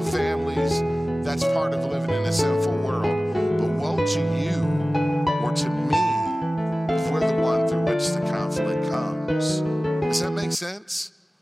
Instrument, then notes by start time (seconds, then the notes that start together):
nylon-string guitar
0.07 E2 G#4
0.13 F#4
0.19 B3 G#4
0.23 E3
0.39 B3
0.56 E3 C#4 A4
0.71 B2 B3 G#4
0.89 E3
1.08 B3
1.25 E3
1.42 B2 E4 C#5
1.60 E3
1.77 B3
1.92 E3
2.08 G#2 E4 B4
2.26 E3
2.39 B3 C#4 A4
2.57 E3
2.72 G#3
2.89 E3
3.04 B3 G#4
3.19 E3
3.35 G#3 A3 F#4
3.50 E3
3.67 B3
3.83 E3
3.98 G#2 D4 B4
4.14 E3
4.30 D4
4.46 E3
4.63 D3
4.80 E3
4.95 D4 B4 G#5
5.12 E3
5.27 D3 D5 B5
5.45 E3
5.61 D4
5.77 E3
5.93 A2 C5 A5
6.09 E4
6.26 C4
6.42 E3
6.58 A3
6.73 E4
6.89 C4 A4 F5
7.06 E3
7.21 A3 A4 E5
7.38 E4
7.54 C4
7.71 E3
7.87 D3 F4 D5
8.06 F3
8.22 A3
8.40 F3
8.57 A3 E4 C5
8.76 F3
8.93 A3
9.12 F3
9.28 D#3 D#4 B4
9.49 F#3
9.65 A3
9.84 F#3 C#4 A4
10.02 E3 B3 G#4
10.23 E3
10.42 B3